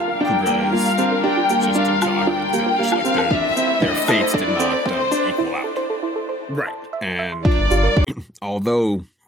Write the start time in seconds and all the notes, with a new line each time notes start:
Already playing: G1 G3 D4 F4 A#4 F5
0.08 A#4
0.20 D4 G5
0.34 G1
0.46 G1 A#3, shaker
0.72 A#3 F4 F5
0.98 G1 C4 G4, shaker
1.11 A#4
1.24 D4 G4 G5
1.37 G1 F4
1.50 G1 A#3 G4, shaker
1.63 A#4
1.75 D4 F5
2.02 G1 F4, low woodblock, shaker
2.27 D4 F4 G5
2.41 G1
2.53 G1 A#3 G4, shaker
2.66 A#4
2.79 A#3 G4 F5
2.92 F4, low woodblock
3.04 G1 C4 G4, shaker
3.18 A#4, low woodblock
3.30 A3 C4 D4 E4 E5, kick
3.43 A1
3.56 A1 C4, shaker
3.82 D4 E4 D#5, kick
4.08 A1 E4 A4, low woodblock, shaker
4.21 C5
4.34 D4 A4 D5, kick
4.47 A1 E4
4.59 A1 C4 A4, shaker
4.73 C5
4.85 C4 C5, kick
5.11 A1 D4, shaker
5.38 E4
5.64 A4
5.77 C5
5.90 A4
6.03 E4
6.16 A4
6.29 C5
6.67 A5
6.93 E5
7.19 E5
7.32 C6
7.45 G3 D4 F4 A#4 D5, kick
7.58 G1
7.71 G1 F4 G4, shaker
7.83 A#4
7.96 D4 G4, kick